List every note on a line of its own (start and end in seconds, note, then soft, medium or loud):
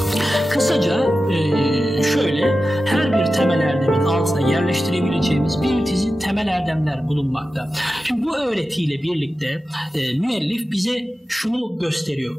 0.00 1.06 G2 soft
0.00 0.34 A#4 medium
0.12 0.54 D3 soft
0.12 0.55 A3 soft
0.12 0.55 D4 soft
0.33 0.57 D5 medium
0.58 1.01 D3 soft
0.58 1.01 A3 soft
0.58 1.01 D4 soft
0.58 0.97 C5 medium
0.98 1.05 C5 soft
1.05 1.51 G2 soft
1.05 1.51 A#4 medium
1.52 1.94 D3 soft
1.52 1.94 A3 soft
1.52 1.94 D4 soft
1.52 2.20 A4 medium
1.97 2.39 D3 soft
1.97 2.40 A3 soft
1.97 2.40 D4 soft
2.43 2.89 G2 soft
2.43 3.13 C5 medium
2.90 3.35 E3 soft
2.90 3.35 A3 soft
2.90 3.35 C4 soft
3.13 3.38 E5 medium
3.38 3.85 E3 soft
3.38 3.85 A3 soft
3.38 3.85 C4 soft
3.38 3.89 C5 medium
3.88 4.42 G2 medium
3.88 4.42 A4 medium
4.42 4.97 F3 soft
4.42 4.97 A3 soft
4.42 4.97 C4 soft
4.42 5.31 G4 medium
5.02 5.59 F3 soft
5.02 5.40 A3 soft
5.02 5.59 C4 soft
5.09 9.18 G1 soft
5.19 9.29 D2 soft
5.30 9.39 G3 soft
5.41 9.51 A3 soft
5.52 9.61 D4 soft
5.61 9.70 G4 soft